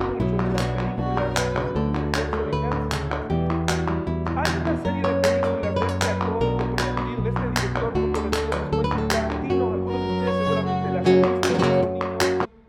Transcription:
Already playing: nylon-string guitar A#3 F#4
0.00 nylon-string guitar A#2 A#3 C#4 F#4, clap
0.20 fingered electric bass B1, nylon-string guitar B2 F#3 B3 E4, muted nylon-string guitar stroke
0.41 nylon-string guitar F#3 B3
0.45 nylon-string guitar F#3 B3 D4 F#4
0.50 nylon-string guitar B3 D4 F#4
0.54 nylon-string guitar F#3 B3 D4 F#4
0.58 nylon-string guitar B2 F#3 B3 D4 F#4, clap
0.78 nylon-string guitar F#3, clap
0.97 fingered electric bass B1, nylon-string guitar B2 F#3 B3 D4 F#4, violin F#4
1.16 nylon-string guitar F#2 B3 D4 F#4, violin A#4
1.36 nylon-string guitar B2, violin B4, muted nylon-string guitar stroke, clap
1.55 nylon-string guitar C#3 B3 D4 F#4, clap
1.74 fingered electric bass D2, nylon-string guitar D3 A3 D4 F#4 A4
1.94 nylon-string guitar A3 D4 F#4
2.14 nylon-string guitar D3 A3 D4 F#4 C#5, clap
2.33 nylon-string guitar A3
2.53 fingered electric bass D2, nylon-string guitar B4, muted nylon-string guitar stroke
2.71 nylon-string guitar A2 A3 D4 F#4
2.92 nylon-string guitar C#3 A4, clap
3.10 nylon-string guitar A3 D4 F#4
3.30 fingered electric bass E2, nylon-string guitar B2 E3 G3 B3 E4 G4
3.50 nylon-string guitar G3 B3 E4
3.68 nylon-string guitar E3 G3 B3 E4 F#4, clap
3.87 nylon-string guitar G3 E4, clap
4.07 fingered electric bass E2, nylon-string guitar E4, muted nylon-string guitar stroke
4.27 nylon-string guitar B2 G3 B3 E4
4.46 nylon-string guitar D3, clap
4.65 nylon-string guitar E3 G3 B3 E4, clap
4.85 fingered electric bass F#2, nylon-string guitar F#2 C#3 F#3 A#3 C#4 F#4 A#4
5.04 nylon-string guitar A#3 C#4 F#4 C#5
5.23 nylon-string guitar F#3 A#3 F#4 C#5, clap
5.43 nylon-string guitar A#3 C#4 F#4 D5
5.62 fingered electric bass F#2, nylon-string guitar C#5, muted nylon-string guitar stroke
5.76 nylon-string guitar B4
5.81 nylon-string guitar F#2 A#3 C#4 F#4
5.89 nylon-string guitar C#5
6.01 nylon-string guitar B4, clap
6.21 nylon-string guitar A#3 C#4 F#4, clap
6.39 fingered electric bass B1, nylon-string guitar B2 F#3 B3 D4 F#4 A#4
6.59 nylon-string guitar B3 D4 F#4
6.78 nylon-string guitar F#3 B3 D4 F#4 B4, clap
6.98 nylon-string guitar B3 D4 F#4
7.17 fingered electric bass B1, muted nylon-string guitar stroke
7.36 nylon-string guitar F#2 B3 D4 F#4
7.56 nylon-string guitar B2, clap
7.75 nylon-string guitar C#3 B3 D4 F#4, clap
7.94 fingered electric bass D2, nylon-string guitar D3 A3 D4 F#4
8.14 nylon-string guitar A3 D4 F#4 A4
8.32 nylon-string guitar D3 A3 D4 F#4 A4, clap
8.52 nylon-string guitar F#3 B4, clap
8.72 fingered electric bass D2, nylon-string guitar A4, muted nylon-string guitar stroke
8.84 nylon-string guitar B4
8.91 nylon-string guitar A2 A3 D4 F#4
8.98 nylon-string guitar A4
9.10 nylon-string guitar G4, clap
9.30 nylon-string guitar A3 D4 F#4, clap
9.50 nylon-string guitar F#2 C#3 F#3 A#3 C#4 F#4
9.69 nylon-string guitar A#3 C#4 F#4
9.88 nylon-string guitar F#3 A#3 C#4 F#4, violin A#4
10.09 nylon-string guitar F#3
10.27 violin C#5, muted nylon-string guitar stroke
10.46 nylon-string guitar C#3 A#3 C#4 F#4
10.66 violin F#4
10.85 nylon-string guitar A#3 C#4 F#4
11.04 nylon-string guitar C#3 F#3 A#3 C#4 F#4
11.23 nylon-string guitar A#3 C#4 F#4
11.43 nylon-string guitar A#3 C#4 F#4, clap
11.50 nylon-string guitar F#3 A#3 C#4 F#4
11.54 nylon-string guitar F#3 A#3 C#4 F#4
11.58 nylon-string guitar F#3 A#3 C#4 F#4
11.63 nylon-string guitar C#3 F#3 A#3 C#4 F#4
11.82 muted nylon-string guitar stroke
12.21 nylon-string guitar A#3 C#4 F#4, clap
12.40 nylon-string guitar F#3 A#3 C#4 F#4

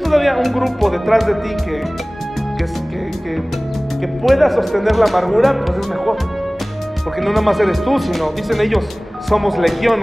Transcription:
Already playing: tine electric piano F4 F#4 G#4 A#4 D#5
0.05 cello F2, analog synth lead F5, kick, closed hi-hat, muted conga, high conga
0.44 cello G#2, cross-stick, closed hi-hat, muted conga, high conga
0.66 closed hi-hat, high conga
0.81 tine electric piano F#3 F4 G#4 A#4, analog synth lead D#5, kick, closed hi-hat, muted conga
0.85 tine electric piano F5
1.06 cello D#2
1.19 cello E2, tine electric piano G#3 E4, kick, closed hi-hat, muted conga, low conga
1.24 tine electric piano G#4 D#5
1.59 kick, closed hi-hat, muted conga
1.82 cello E2, analog synth lead E5, cross-stick, high conga
1.98 analog synth lead G#5, cross-stick, closed hi-hat
2.20 cello C#2, closed hi-hat, low conga
2.37 cello C#2, closed hi-hat
2.59 kick, low conga
2.75 cello D#2, closed hi-hat
3.12 cello E2, closed hi-hat, muted conga, high conga
3.37 cello E2
3.51 cello C#2, tine electric piano C#3 B3 F4 A4 E5, cross-stick, closed hi-hat, muted conga, high conga
3.74 cello C#2, closed hi-hat, high conga
3.90 cello C#3, closed hi-hat, muted conga
4.26 cello F#2, tine electric piano F4 F#4 G#4, kick, closed hi-hat, muted conga, low conga
4.31 tine electric piano C#5 D#5
4.67 analog synth lead A#4, closed hi-hat, muted conga
4.90 cello F#2, kick, snare, high conga
5.05 snare, clap, closed hi-hat, muted conga
5.27 cello C#2, low conga
5.44 cello C#2, analog synth lead B4, closed hi-hat, muted conga
5.67 kick, low conga
5.82 analog synth lead C#5, closed hi-hat
6.17 cello F2, analog synth lead C5, kick, closed hi-hat, high conga
6.22 analog synth lead C#5
6.60 cello G#2, analog synth lead D#5, snare, clap, closed hi-hat, muted conga, high conga
6.81 closed hi-hat, high conga
6.97 kick, closed hi-hat, muted conga
7.21 cello D#2, analog synth lead D#5
7.35 cello E2, tine electric piano G#3 E4, kick, closed hi-hat, low conga
7.39 tine electric piano G#4 D#5
7.74 kick, closed hi-hat
7.97 cello E2, snare, high conga
8.13 snare, clap, closed hi-hat, muted conga
8.35 cello C#2, closed hi-hat, low conga
8.52 cello C#2, snare, closed hi-hat
8.75 kick, low conga
8.90 closed hi-hat, muted conga
9.14 tine electric piano F#5 D#6
9.27 cello D#2, tine electric piano D#5 E5 B5, kick, closed hi-hat, muted conga, high conga
9.53 tine electric piano B4 F#5 G#5
9.67 cello C#2, tine electric piano C#3 B3 F4 A4 E5, snare, clap, closed hi-hat, muted conga, high conga

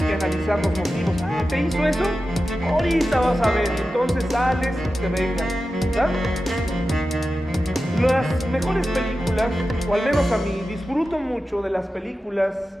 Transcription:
Already playing: synth keys D#3, analog synth pad A#3 A#4
0.00 808-style bass D#2, cello D#3, analog synth pad D#3 D#4, synth keys A#3 D#4
0.20 cello D#3, closed hi-hat
0.32 closed hi-hat
0.54 cello F3
0.64 808-style bass D#2, kick, closed hi-hat
0.75 cello F#3, closed hi-hat
0.85 808-style bass D#3, cello F3, snare
0.97 808-style bass D#2
1.07 808-style bass F#2, kick
1.18 closed hi-hat
1.28 808-style bass D#3, cello D#3
1.40 808-style bass D#2, kick
1.50 cello F3, closed hi-hat
1.69 808-style bass F1, synth keys F3 C4, cello F3, analog synth pad F3 A3 C4 A4, closed hi-hat
1.74 synth keys A4
1.93 cello A3, closed hi-hat
2.05 closed hi-hat
2.26 cello F3
2.36 808-style bass F1, kick, closed hi-hat
2.47 cello A3, closed hi-hat
2.58 808-style bass F2, cello F3
2.69 808-style bass F1, cross-stick
2.79 808-style bass F1, cello F3, kick, cross-stick
2.91 closed hi-hat
3.01 cello A3, snare
3.12 808-style bass F1, kick, closed hi-hat
3.22 cello F3, open hi-hat
3.42 808-style bass A#1, synth keys A#3 F4, cello A#3, analog synth pad A#3 C#4 A#4, kick, closed hi-hat
3.47 synth keys C#5
3.66 cello D#3, closed hi-hat
3.77 closed hi-hat
3.99 cello F3
4.09 808-style bass A#1, kick, closed hi-hat
4.20 cello F#3, closed hi-hat
4.30 cello F3, snare
4.52 808-style bass A#1, kick
4.63 closed hi-hat
4.74 cello D#3
4.85 808-style bass A#1, kick
4.95 cello F3, closed hi-hat
5.07 808-style bass A1
5.15 808-style bass F#1, analog synth pad C#3, synth keys F#3 C#4, cello F#3, closed hi-hat
5.20 synth keys A#4
5.38 cello A#3, closed hi-hat
5.50 closed hi-hat
5.71 cello F#3
5.82 808-style bass F#1, kick, closed hi-hat
5.93 cello A#3, closed hi-hat
6.03 cello F#3
6.15 cross-stick
6.25 808-style bass F#1, kick, cross-stick
6.36 closed hi-hat
6.46 808-style bass F#2, cello A#3, snare
6.58 808-style bass F#1, kick, closed hi-hat
6.67 cello F3, synth keys F#3 C#4 A#4, closed hi-hat
6.79 808-style bass C#2
6.87 808-style bass D#2, synth keys D#3 A#3, cello D#3, analog synth pad A#3 D#4, kick, closed hi-hat
6.92 synth keys D#4
7.11 cello D#3, closed hi-hat
7.23 closed hi-hat
7.44 cello F3
7.54 808-style bass D#2, kick, closed hi-hat
7.66 cello F#3, closed hi-hat
7.76 808-style bass D#3, cello F3, snare
7.87 808-style bass D#2
7.97 808-style bass F#2, kick
8.09 closed hi-hat
8.19 808-style bass D#3, cello D#3
8.30 808-style bass D#2, kick
8.40 cello F3, closed hi-hat
8.60 808-style bass F1, synth keys F3 C4, analog synth pad F3 A3 C4 A4, cello F3, closed hi-hat
8.65 synth keys A4
8.84 cello A3, closed hi-hat
8.95 closed hi-hat
9.17 cello F3
9.27 808-style bass F1, kick, closed hi-hat
9.38 cello A3, closed hi-hat
9.48 808-style bass F2, cello F3
9.60 808-style bass F1, cross-stick
9.70 808-style bass F1, cello F3, kick, cross-stick
9.81 closed hi-hat
9.92 cello A3
10.13 808-style bass A#1, cello F3, synth keys A#3 F4 C#5, kick, crash

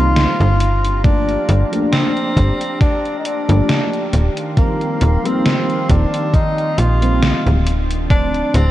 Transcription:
Already playing: fm bass C2, analog synth pad D#3 C5 F5 A#5, fm electric piano D#3 G3 A#3 C4 D#4, tenor saxophone F4
0.16 snare, closed hi-hat
0.40 fm bass G1, closed hi-hat
0.60 analog synth pad D4 G4 A#5, closed hi-hat
0.84 closed hi-hat
1.04 fm electric piano F3 A3 A#3 D4, tenor saxophone D4, kick, closed hi-hat
1.29 closed hi-hat
1.49 fm bass G1, closed hi-hat
1.71 fm electric piano F3 A3 A#3 D4, closed hi-hat
1.92 tenor saxophone C4, snare, closed hi-hat
2.17 closed hi-hat
2.37 fm bass G1, kick, closed hi-hat
2.61 closed hi-hat
2.81 tenor saxophone D4, kick, snare, closed hi-hat
3.05 closed hi-hat
3.19 tenor saxophone D#4
3.25 tenor saxophone D4, closed hi-hat
3.48 fm bass G1, fm electric piano F3 A3 A#3 D4, closed hi-hat
3.69 snare, closed hi-hat
3.93 closed hi-hat
4.13 fm bass D#1, analog synth pad D#3 F5 C6, closed hi-hat
4.37 closed hi-hat
4.56 fm electric piano F3 G3 A#3 C4, tenor saxophone A#3, kick, closed hi-hat
4.81 closed hi-hat
5.01 fm bass D#1, closed hi-hat
5.24 fm electric piano F3 G3 A#3 C4, tenor saxophone C4, closed hi-hat
5.46 snare, closed hi-hat
5.70 closed hi-hat
5.90 fm bass D#1, tenor saxophone D4, kick, closed hi-hat
6.14 closed hi-hat
6.34 tenor saxophone D#4, kick, closed hi-hat
6.58 closed hi-hat
6.78 fm bass A#1, tenor saxophone F4, closed hi-hat
7.01 fm electric piano F3 G3 A#3 C4, closed hi-hat
7.22 snare, closed hi-hat
7.46 fm bass D1, closed hi-hat
7.67 analog synth pad D4 A5, closed hi-hat
7.91 closed hi-hat
8.10 fm electric piano D3 F3 A3 C4, tenor saxophone D4, kick, closed hi-hat
8.34 closed hi-hat
8.54 fm bass D1, tenor saxophone C4, closed hi-hat

